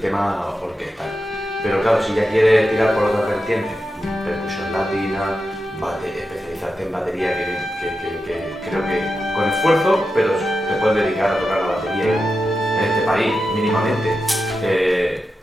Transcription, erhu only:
1.00 1.83 G4 medium
1.81 2.44 A4 medium
2.42 2.61 G#4 medium
2.61 3.28 G4 medium
3.27 3.65 E4 medium
3.63 4.03 D4 medium
4.04 6.63 G4 medium
7.19 8.07 G5 medium
8.06 8.28 G4 medium
8.30 8.36 D5 medium
8.30 8.44 E5 soft
8.43 8.57 D5 medium
8.55 8.69 E5 medium
8.68 8.79 A5 soft
8.77 9.18 G5 medium
9.18 9.96 G5 medium
9.95 10.03 B5 medium
10.01 10.42 A5 medium
10.42 10.61 G5 medium
10.63 11.06 G5 medium
11.05 11.26 E5 medium
11.24 11.66 D5 medium
11.65 11.88 E5 medium
11.86 12.05 G5 medium
12.05 12.43 A5 medium
12.47 13.25 A5 loud
13.29 13.71 B5 medium
13.69 13.89 A5 medium
13.89 14.32 A5 medium
14.30 14.52 G5 medium
14.50 14.76 E5 medium

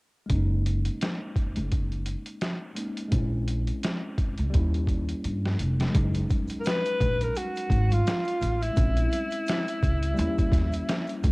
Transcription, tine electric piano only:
0.26 2.71 G#3 medium
0.26 2.72 A#3 medium
0.31 2.74 C#4 soft
0.31 2.75 D#4 medium
2.75 3.07 G#3 soft
2.75 3.12 A#3 soft
2.75 3.12 C#4 soft
2.75 3.13 D#4 medium
3.08 4.49 G#3 medium
3.08 4.50 C4 medium
3.13 4.51 C#4 medium
3.13 4.52 E4 medium
4.50 5.90 G3 medium
4.50 5.91 A#3 medium
4.55 5.92 C#4 medium
4.55 5.94 E4 medium
5.90 8.72 F#3 medium
5.90 8.71 G#3 medium
5.96 8.73 C#4 medium
5.96 8.74 D#4 medium
8.73 10.13 G#3 medium
8.73 10.15 C4 medium
8.78 10.16 C#4 medium
8.78 10.17 E4 medium
10.14 11.31 G3 medium
10.14 11.31 A#3 medium
10.19 11.31 C#4 medium
10.19 11.31 E4 medium

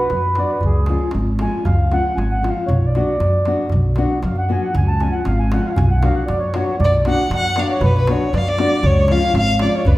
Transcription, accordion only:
0.00 0.39 B4 loud
0.38 0.51 D5 medium
0.51 0.64 B4 medium
0.65 1.12 G#4 medium
1.42 1.65 G#5 medium
1.66 1.93 F5 medium
1.93 2.19 F#5 loud
2.16 2.33 G#5 medium
2.32 2.49 F#5 medium
2.50 2.69 F5 medium
2.67 2.86 C#5 medium
2.86 3.59 D5 medium
4.25 4.36 F5 medium
4.38 4.50 F#5 medium
4.52 4.64 G#5 loud
4.63 4.74 F#5 medium
4.77 4.89 G#5 loud
4.88 5.01 A5 medium
5.01 5.14 G#5 loud
5.12 5.26 F#5 medium
5.27 5.39 F5 medium
5.39 5.52 G#5 loud
5.53 5.66 F#5 medium
5.66 5.69 F5 medium
5.66 5.71 F#5 medium
5.72 5.78 F5 medium
5.77 5.89 G#5 medium
5.91 6.04 F#5 medium
6.01 6.14 F5 medium
6.15 6.29 F#5 medium
6.26 6.40 D5 medium
6.39 6.76 C#5 medium
6.80 6.91 D5 loud
7.07 7.30 F#5 medium
7.34 7.57 F#5 medium
7.57 7.60 D5 medium
7.57 7.62 F5 medium
7.62 7.69 D5 medium
7.69 7.82 C#5 medium
7.80 7.94 B4 loud
7.97 8.08 B4 medium
8.08 8.33 C#5 medium
8.33 8.40 D5 medium
8.41 8.48 F5 medium
8.51 8.86 D5 medium
8.86 9.11 C#5 medium
9.13 9.33 F5 medium
9.35 9.59 F5 medium
9.62 9.74 D5 medium
9.74 9.87 C#5 medium
9.86 9.97 B4 medium

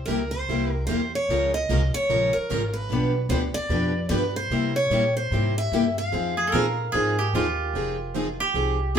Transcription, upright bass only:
0.08 0.47 C#2 medium
0.49 0.88 C2 medium
0.89 1.28 E2 medium
1.29 1.68 C#2 medium
1.69 1.93 C2 medium
2.09 2.33 A#1 medium
2.36 muted upright bass stroke soft
2.51 2.89 G#1 medium
2.90 3.29 B1 medium
3.29 3.53 D2 medium
3.55 muted upright bass stroke soft
3.69 4.09 F2 medium
4.10 4.50 G2 loud
4.50 4.90 C3 medium
4.90 5.30 A#2 medium
5.31 5.71 G#2 medium
5.72 6.11 G2 loud
6.13 6.52 F2 medium
6.53 6.92 A#2 medium
6.94 7.33 G#2 medium
7.33 7.73 D#2 loud
7.74 8.38 F1 medium
8.54 8.99 C2 medium

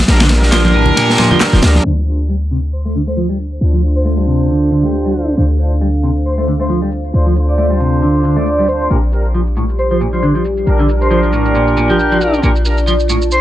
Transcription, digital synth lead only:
2.73 2.81 C5 medium
2.85 2.91 C5 medium
3.07 3.19 C5 medium
3.96 4.02 C5 medium
4.05 4.13 C5 medium
4.83 5.28 G4 medium
6.25 6.34 C5 medium
6.38 6.44 C5 medium
6.60 6.72 C5 medium
7.48 7.54 D5 medium
7.58 7.66 D5 medium
8.36 8.66 D5 medium
8.68 8.76 C5 medium
8.81 8.87 C5 medium
9.78 9.86 C5 medium
9.91 9.97 C5 medium
10.13 10.25 C5 medium
11.01 11.07 C5 medium
11.11 11.19 C5 medium
11.89 12.34 G4 medium
13.32 13.40 C5 medium

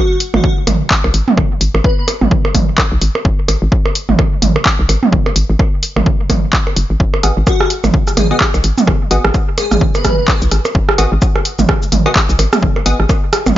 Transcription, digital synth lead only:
0.00 0.17 F#4 medium
0.34 0.53 F#4 medium
1.84 1.93 B4 medium
1.98 2.04 B4 medium
7.47 7.67 F#4 medium
8.17 8.26 G#4 medium
8.31 8.37 G#4 medium
9.58 9.67 G#4 medium
9.72 9.78 G#4 medium
9.95 10.42 B4 loud

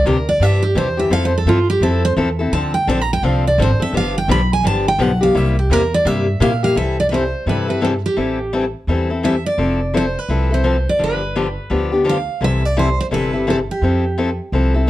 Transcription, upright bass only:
0.05 0.39 D2 medium
0.40 0.74 G2 medium
0.75 1.10 E2 medium
1.10 1.45 F2 medium
1.46 1.80 G2 medium
1.81 2.15 F2 medium
2.17 2.51 E2 medium
2.52 2.86 D2 medium
2.87 3.22 A#1 medium
3.23 3.57 C2 medium
3.58 3.78 G#1 loud
3.80 muted upright bass stroke soft
3.93 4.27 G1 medium
4.28 4.62 B1 medium
4.63 4.98 G1 medium
4.98 5.33 B1 loud
5.35 5.69 C2 medium
5.70 6.04 E2 loud
6.05 6.39 G2 medium
6.40 6.75 A#2 loud
6.76 7.32 C2 medium
7.46 8.03 G2 medium
8.17 8.73 A1 medium
8.87 9.44 E2 medium
9.58 10.14 F1 medium
10.29 10.85 C2 medium
11.00 11.56 G1 medium
11.70 12.27 D2 medium
12.41 12.97 C2 medium
13.11 13.68 G1 medium
13.82 14.38 F2 medium
14.52 14.90 C2 medium

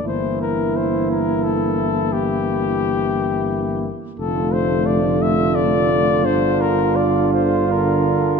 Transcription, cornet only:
0.08 0.40 C5 medium
0.42 0.78 A#4 medium
0.77 1.10 C5 medium
1.11 1.45 A#4 medium
1.44 2.14 A4 medium
2.12 3.92 G4 medium
4.19 4.55 A4 medium
4.53 4.88 C5 medium
4.86 5.24 D5 medium
5.22 5.57 E5 medium
5.55 6.27 D5 medium
6.25 6.63 C5 medium
6.61 6.97 A#4 medium
6.96 7.32 D5 medium
7.33 7.73 C5 medium
7.72 8.39 A#4 medium

